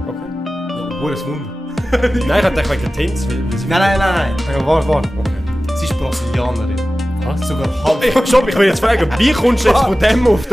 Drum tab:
HH |------------------------------------------------|x-----------x-----x-----x-x-x-------x-----x-----|x-----------x-----x-----x-x-x-------x-----x-----|x-----------x-----x-----x-x-x-------x-----x-----|
SD |------------------------------------------------|------------------------o--------r--------------|------------------r-----o--------------r--------|------------------------o--------r--------------|
BD |------------------------------------------------|o-----------------o-----------o-----------------|------------------------------o-----------o-----|o-----------------o-----------o-----------------|

HH |x-----------x-----o-----x-----------x-----x-----|x-----------x-----x-----x-x-x-------x-----x-----|
SD |------------------r-----o--------------r--------|------------------------o--------r--------------|
BD |------------------o-----------------------------|o-----------------o-----------o-----------------|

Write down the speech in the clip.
Okay. Ja, hohes Wunder. nein, ich hatte gedacht wegen Tens, weil, weil sie... Nein, nein, nein, nein. Ja, warte, warte. Okay. Sie ist Brasilianerin. Was? Sogar halb. Ich, stopp, ich will jetzt fragen, wie kommst du jetzt von dem auf das?